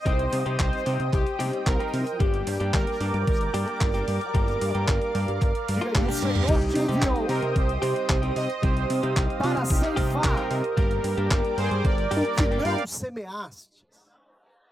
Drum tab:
CC |----------------|----------------|----------------|x---------------|
HH |xxoxxxoxxxoxxxox|xxoxxxoxxxoxxxox|xxoxxxoxxxoxxxox|xxoxxxoxxxoxxxox|
CP |----x---x---x---|----x-------x---|----x---x---x---|----x-------x---|
T1 |----------------|----------------|------------oo--|----------------|
T2 |----------------|----------------|---------------o|----------------|
BD |o---o---o---o---|o---o---o---o---|o---o---o---o---|o---o---o---o---|

CC |----------------|----------------|
HH |xxoxxxoxxxoxxxox|xxoxxxoxxxoxxxox|
CP |----x----x--x---|----x-------x---|
T1 |----------------|----------------|
T2 |----------------|----------------|
BD |o---o---o-o-o---|o---o---o---o---|